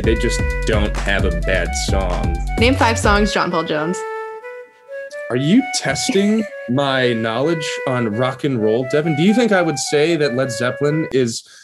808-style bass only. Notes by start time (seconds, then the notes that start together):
0.04 F#1
0.39 F#1
0.73 F#1
1.19 F#1
1.65 C#2
1.78 F#1
1.88 F#1
2.24 F#1
2.58 F#2
3.04 F#1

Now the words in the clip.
They just don't have a bad song. Name five songs, John Paul Jones. Are you testing my knowledge on rock and roll, Devin? Do you think I would say that Led Zeppelin is